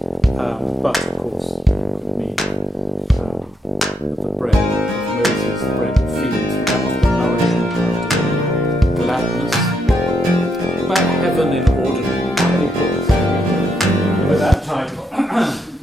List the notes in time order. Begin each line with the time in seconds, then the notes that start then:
Already playing: F1
0.24 C2, kick
0.59 C2
0.95 F1, clap
1.30 F1
1.66 G1, kick
2.02 G1
2.38 G1, clap
2.73 G1
3.10 F1, kick
3.46 G1
3.63 G1
3.82 clap
3.99 D2
4.17 G1
4.52 G#1 G#3 C4 D#4 A#4 C5 G#5, kick
4.70 C4 D#4 A#4
4.88 G#3 C4 D#4 A#4
5.06 C4 D#4 A#4
5.24 G#1 G#3 C4 D#4 A#4, clap
5.60 C2
5.96 D#2, kick
6.13 C4 D#4 A#4
6.31 G#1 G#3 C4 D#4 A#4
6.67 C2 G#3 C4 D#4 A#4, clap
6.85 C4 D#4 A#4
7.01 A#1 F3 A#3 D4 F4 A#4 D5 A#5, kick
7.20 F3 A#3 D4 A#4
7.38 A#1 A#2 D3 F3 A#3 D4 A#4
7.56 F3 A#3 D4 A#4
7.74 A#1 F3 A#3 D4 A#4
7.92 F3 A#3 D4 A#4
8.10 G#1 A#2 D3 F3 A#3 D4 A#4, clap
8.46 A#1
8.82 F2, kick
8.99 F3 A#3 D4 A#4
9.17 A#1 F3 A#3 D4 A#4
9.53 A#2 D3 F3 A#3 D4 A#4, clap
9.71 F3 A#3 D4 A#4
9.87 F1 G#3 C4 F4 G4 G#4 C5, kick
9.91 G5
10.06 C4 F4 G4
10.24 F3 G#3 C4 F4 G4
10.42 C4 F4 G4
10.59 F1 G#3 C4 F4 G4
10.77 C4 F4 G4
10.95 F1 F3 G#3 C4 F4 G4, clap
11.31 F1
11.67 C2, kick
11.85 C4 F4 G4
12.02 C2 G#3 C4 F4 G4
12.38 F1 F3 G#3 C4 F4 G4, clap
12.56 C4 F4 G4
12.74 F1 G#3 C4 F4 G4
12.92 C4 F4 G4
13.07 G1 G2 D3 F3 A#3 D4 F4 A#4 D5 G5, kick
13.12 G4
13.45 G1 F3 A#3 D4 G4
13.62 F3 A#3 D4 G4
13.81 G1 G2 D3 F3 A#3 D4 G4, clap
14.16 G1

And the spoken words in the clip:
Um, but of course, it could mean um, the bread of, of Moses, the bread that feeds. We're back to the nourishment idea, gladness. What about heaven in ordinary? How many books have been written with that title?